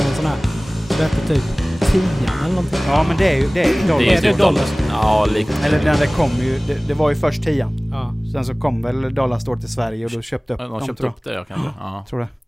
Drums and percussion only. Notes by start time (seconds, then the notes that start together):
0.22 open hi-hat
0.44 kick, open hi-hat
0.67 open hi-hat
0.90 snare, open hi-hat
1.12 kick, open hi-hat
1.35 kick, open hi-hat
1.58 kick, open hi-hat
1.81 snare, open hi-hat
2.05 open hi-hat
2.27 kick, open hi-hat
2.51 open hi-hat
2.73 snare, open hi-hat
2.96 kick, open hi-hat
3.18 kick, open hi-hat
3.41 kick, open hi-hat
3.64 snare, open hi-hat
3.87 open hi-hat
4.09 kick, open hi-hat
4.32 open hi-hat
4.56 snare, open hi-hat
4.79 kick, open hi-hat
5.02 kick, open hi-hat
5.25 kick, open hi-hat
5.49 snare
5.60 snare
5.71 mid tom
5.82 floor tom
5.94 snare, floor tom, open hi-hat